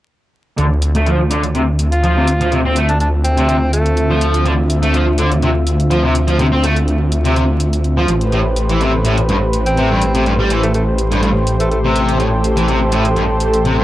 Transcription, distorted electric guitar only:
0.58 D3
0.95 A3
1.07 F3
1.30 D3
1.55 C3
2.03 F3
2.17 C3
2.41 F3
2.52 C3
2.65 C4
2.76 A3
3.37 C3
3.49 C3
4.10 F3
4.46 D3
4.83 A3
4.94 F3
5.18 D3
5.43 C3
5.91 F3
6.04 C3
6.28 F3
6.39 C3
6.52 C4
6.63 A3
7.24 C3
7.36 C3
7.97 F3
8.32 A2
8.70 E3
8.80 C3
9.04 A2
9.29 G2
9.77 C3
9.91 G2
10.15 C3
10.25 G2
10.39 G3
10.50 E3
11.11 G2
11.22 G2
11.84 C3
12.19 A2
12.57 E3
12.68 C3
12.92 A2
13.16 G2
13.65 C3
13.78 G2

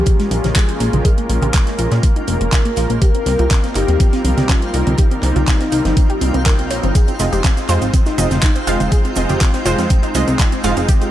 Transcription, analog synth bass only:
0.31 A#1
0.44 A#1
0.80 A#1
0.93 A#1
1.30 A#1
1.42 A#1
1.79 A#1
1.92 A#2
2.28 F1
2.41 F1
2.77 A#1
2.90 A#1
3.26 C2
3.39 C2
3.75 G1
3.88 D#2
4.25 C2
4.38 C2
4.74 C2
4.87 C2
5.23 C2
5.36 C2
5.72 C2
5.85 G1
6.21 C2
6.34 C2
6.71 A#1
6.84 G1
7.20 F1
7.33 F1
7.69 F2
7.82 G#1
8.18 F1
8.31 F1
8.67 F1
8.80 F1
9.17 F1
9.29 F1
9.66 F1
9.79 F2
10.15 C2
10.28 C2
10.64 F1
10.77 F1

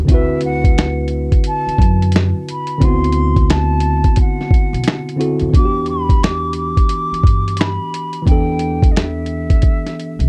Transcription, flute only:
0.11 E5
0.46 F#5
1.48 A5
2.51 B5
2.85 C6
3.52 A5
4.21 F#5
5.56 D6
5.90 B5
6.23 D6
6.57 D6
7.60 B5
8.28 G5
8.92 D#5
8.96 E5

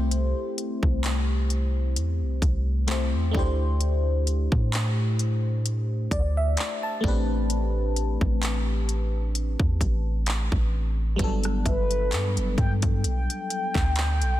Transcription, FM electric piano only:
Already playing: A3 C4 E4 G4 C5
2.87 A3 C4 E4 G4 C5
3.31 A3 D4 E4
3.37 G4 C5
6.12 D5
6.37 E5
6.83 A5
7.01 A3 B3 D4
7.06 C4 G4 B4
11.16 G3 B3 D4
11.22 F#3 A4

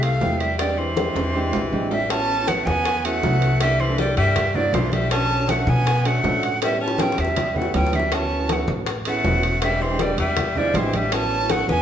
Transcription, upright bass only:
Already playing: C2
0.21 E2
1.15 E2
1.54 A#1
1.73 A1
2.66 E2
3.23 C2
4.17 G2
4.73 B1
5.67 B2
6.24 A2
7.18 E2
7.74 D2
8.68 A1
9.24 E1
10.18 E2
10.74 A1
11.68 E2

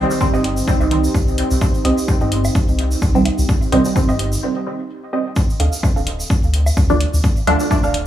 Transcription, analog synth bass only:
0.34 G1
0.81 C2
1.15 C2
1.51 C2
1.85 C2
2.21 G1
2.68 C2
3.02 C2
3.38 C2
3.72 C2
4.09 G1
5.60 D2
5.96 D1
6.43 D2
6.77 D2
7.13 D2
7.47 D2
7.84 D1

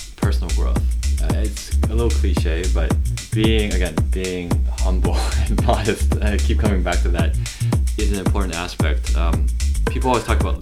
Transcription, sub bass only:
0.49 A#1
1.03 C#2
1.18 G#1
1.71 C#2
2.64 A#1
2.90 D#2
3.05 A#2
3.32 A#2
3.71 A#1
3.98 A#1
4.78 A#1
5.31 C#2
5.46 G#1
6.00 C#2
6.92 A#1
7.19 D#2
7.34 A#2
7.61 A#2
7.99 A#1
8.26 A#1
9.07 A#1
9.60 C#2
9.75 G#1
10.28 C#2

